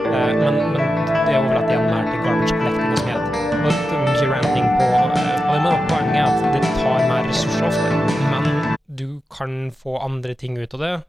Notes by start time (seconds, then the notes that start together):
Already playing: A#3 D4 E4 G4 A4 D5 C#6
0.04 A1 A2 E3 A3 D5 A5
0.23 A3
0.42 E3
0.60 A3
0.79 E4 E5
0.97 A3
1.15 G1 E4
1.34 A3
1.51 A1 A2
1.70 A3
1.88 E3
2.07 A3
2.24 E4
2.42 A3
2.61 E4
2.79 A3
2.97 G1 G2 D3 A#3 D4 D5, kick, floor tom, tambourine
3.15 D4
3.33 A#3, tambourine
3.52 D4, floor tom
3.70 A4 D5, snare, tambourine
3.89 D4
4.06 A1 A4, tambourine
4.25 D4
4.43 G2 F#3 F#5, kick, floor tom, tambourine
4.62 D4
4.80 A#3, tambourine
4.98 D4, floor tom
5.16 A4, snare, tambourine
5.35 D4
5.52 G1 A4 G5
5.71 D4, floor tom
5.89 A1 A2 E3 A3 F#5, kick, floor tom, tambourine
6.08 A3
6.26 E3 G4, tambourine
6.44 A3, floor tom
6.62 E4 E5, snare, tambourine
6.81 A3
6.99 G1 E4, tambourine
7.18 A3
7.35 A1 A2 D5, kick, tambourine
7.54 A3
7.72 E3, tambourine
7.91 A3, floor tom
8.08 E4, snare, tambourine
8.27 A3
8.45 E4, kick
8.63 A3, floor tom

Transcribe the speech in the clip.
Uh, men, men, det er overlatt igjen mer til garbage collecting, som gjør at og Det blir mye ranting på, på det, men poenget er at det tar mer ressurser ofte. Men du kan få andre ting ut av det,